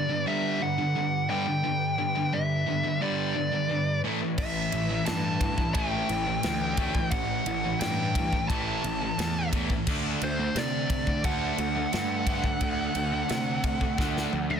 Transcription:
Already playing: string section G3 D4 A4 B4, lead electric guitar D5
0.10 distorted electric guitar G2 D3
0.26 distorted electric guitar G2 D3 G3, lead electric guitar E5
0.60 distorted electric guitar G2 D3, lead electric guitar F#5
0.78 distorted electric guitar G2 D3
0.96 distorted electric guitar G2 D3
1.29 distorted electric guitar G2 D3 G3, lead electric guitar G5
1.47 distorted electric guitar G2 D3
1.63 distorted electric guitar G2 D3
1.98 distorted electric guitar G2 D3
2.16 distorted electric guitar G2 D3
2.33 distorted electric guitar G2 D3, lead electric guitar E5
2.68 distorted electric guitar G2 D3
2.84 distorted electric guitar G2 D3
3.01 distorted electric guitar G2 D3 G3, lead electric guitar D5
3.36 distorted electric guitar G2 D3
3.53 distorted electric guitar G2 D3
3.71 distorted electric guitar G2 D3
4.03 distorted electric guitar A2 E3 A3, string section A3 E4 C#5
4.22 distorted electric guitar A2 E3
4.38 picked electric bass A1, distorted electric guitar A2 E3, lead electric guitar E5, kick, crash
4.72 picked electric bass A1, distorted electric guitar A2 E3, ride
4.90 distorted electric guitar A2 E3
5.06 picked electric bass G2, distorted electric guitar A2 E3, lead electric guitar A5, snare, ride
5.41 distorted electric guitar A2 E3, kick, ride
5.58 distorted electric guitar A2 E3, kick
5.74 picked electric bass A1, distorted electric guitar A2 E3 A3, lead electric guitar G5, kick, ride
6.09 picked electric bass A1, distorted electric guitar A2 E3, ride
6.27 distorted electric guitar A2 E3
6.43 picked electric bass D2, distorted electric guitar A2 E3, snare, ride
6.77 distorted electric guitar A2 E3 A3, kick, ride
6.95 distorted electric guitar A2 E3, kick
7.11 picked electric bass A1, distorted electric guitar A2 E3, lead electric guitar F#5, kick, ride
7.46 picked electric bass A1, distorted electric guitar A2 E3, ride
7.64 distorted electric guitar A2 E3
7.80 picked electric bass G2, distorted electric guitar A2 E3, lead electric guitar G5, snare, ride
8.15 distorted electric guitar A2 E3, kick, ride
8.33 distorted electric guitar A2 E3, kick
8.49 picked electric bass A1, distorted electric guitar A2 E3 A3, lead electric guitar A5, kick, ride
8.84 picked electric bass A1, distorted electric guitar A2 E3, ride
9.02 distorted electric guitar A2 E3
9.18 picked electric bass E2, distorted electric guitar A2 E3, snare, ride
9.53 distorted electric guitar A2 E3 A3, kick, ride
9.70 distorted electric guitar A2 E3, kick
9.87 picked electric bass D2, distorted electric guitar D3 A3 D4, string section D4 A4 E5 F#5, kick, crash
10.22 picked electric bass D2, distorted electric guitar D3 A3, lead electric guitar C5, ride
10.39 distorted electric guitar D3 A3
10.55 picked electric bass C3, distorted electric guitar D3 A3, lead electric guitar D5, snare, ride
10.90 distorted electric guitar D3 A3, kick, ride
11.07 distorted electric guitar D3 A3, kick
11.24 picked electric bass D2, distorted electric guitar D3 A3 D4, lead electric guitar F#5, kick, ride
11.58 picked electric bass D2, distorted electric guitar D3 A3, ride
11.76 distorted electric guitar D3 A3
11.93 picked electric bass G2, distorted electric guitar D3 A3, snare, ride
12.27 distorted electric guitar D3 A3 D4, kick, ride
12.44 distorted electric guitar D3 A3, kick
12.61 picked electric bass D2, distorted electric guitar D3 A3, kick, ride
12.95 picked electric bass D2, distorted electric guitar D3 A3, ride
13.12 distorted electric guitar D3 A3
13.29 picked electric bass C3, distorted electric guitar D3 A3, snare, ride
13.64 distorted electric guitar D3 A3, kick, ride
13.81 distorted electric guitar D3 A3, kick
13.98 picked electric bass D2, distorted electric guitar D3 A3 D4, kick, snare
14.17 snare
14.33 picked electric bass D2, distorted electric guitar D3 A3, high tom
14.50 distorted electric guitar D3 A3, high tom

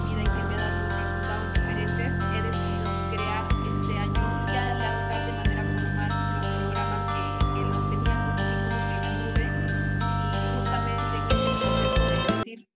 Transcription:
Already playing: picked electric bass F1, clean electric guitar F3 C4, glockenspiel F6
0.25 clean electric guitar G3, glockenspiel G6, kick, closed hi-hat
0.58 clean electric guitar F3, glockenspiel A6, closed hi-hat
0.90 clean electric guitar G3, glockenspiel G6, closed hi-hat
1.23 clean electric guitar C4, closed hi-hat
1.55 picked electric bass F1, clean electric guitar F3, glockenspiel A6, kick, closed hi-hat
1.87 glockenspiel G6, closed hi-hat
2.20 clean electric guitar G3, glockenspiel E6, closed hi-hat
2.53 clean electric guitar F3, closed hi-hat
2.85 clean electric guitar G3, glockenspiel E6, closed hi-hat
3.18 clean electric guitar C4, glockenspiel D6, closed hi-hat
3.50 picked electric bass G1, clean electric guitar G2, glockenspiel D6, kick, closed hi-hat
3.83 closed hi-hat
4.15 clean electric guitar A#3, glockenspiel G6, kick, closed hi-hat
4.47 clean electric guitar G3, glockenspiel A6, closed hi-hat
4.80 clean electric guitar A#3, glockenspiel G6, closed hi-hat
5.13 clean electric guitar D4, closed hi-hat
5.45 picked electric bass G1, clean electric guitar G2, glockenspiel A6, kick, closed hi-hat
5.78 glockenspiel G6, closed hi-hat
6.10 clean electric guitar A#3, glockenspiel E6, closed hi-hat
6.42 clean electric guitar G3, closed hi-hat
6.75 clean electric guitar A#3, glockenspiel E6, closed hi-hat
7.08 clean electric guitar D4, glockenspiel D6, closed hi-hat
7.40 picked electric bass G1, clean electric guitar G2, glockenspiel D6, kick, closed hi-hat
7.73 closed hi-hat
8.06 clean electric guitar A#3, glockenspiel G6, kick, closed hi-hat
8.38 clean electric guitar G3, glockenspiel A6, closed hi-hat
8.71 clean electric guitar A#3, glockenspiel G6, closed hi-hat
9.03 clean electric guitar D4, closed hi-hat
9.35 picked electric bass G1, clean electric guitar G2, glockenspiel A6, kick, closed hi-hat
9.68 glockenspiel G6, closed hi-hat
10.01 clean electric guitar A#3, glockenspiel E6, closed hi-hat
10.33 clean electric guitar G3, closed hi-hat
10.65 clean electric guitar A#3, glockenspiel E6, closed hi-hat
10.98 clean electric guitar D4, glockenspiel D6, closed hi-hat
11.30 picked electric bass A1, clean electric guitar A2 C5, glockenspiel E6, kick, crash
11.38 clean electric guitar C5
11.47 clean electric guitar C5
11.54 clean electric guitar C5
11.61 picked electric bass A1, clean electric guitar G3 C5, closed hi-hat
11.69 clean electric guitar C5
11.77 clean electric guitar C5
11.85 clean electric guitar C5
11.93 picked electric bass A1, clean electric guitar E3 C5, glockenspiel A6, kick, closed hi-hat
12.00 clean electric guitar C5
12.08 clean electric guitar C5
12.16 clean electric guitar C5
12.25 clean electric guitar C4 C5 E5, glockenspiel G6
12.29 picked electric bass A2, snare, closed hi-hat
12.36 clean electric guitar E5

